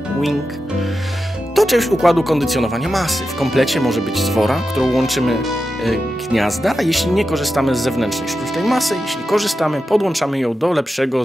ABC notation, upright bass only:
X:1
M:4/4
L:1/8
Q:1/4=139
K:Em
V:1 name="Upright bass" clef=bass
E,,3 F,,3 B,,,2- | B,,,3 D,,2 D,, E,,2- | E,,3 F,,3 B,,,2- | B,,,3 D,,2 D,, E,,2 |
E,,8- | E,,8 |]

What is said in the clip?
Wing. To część układu kondycjonowania masy. W komplecie może być zwora, którą łączymy gniazda, a jeśli nie korzystamy z zewnętrznej sztucznej masy, jeśli korzystamy, podłączamy ją do lepszego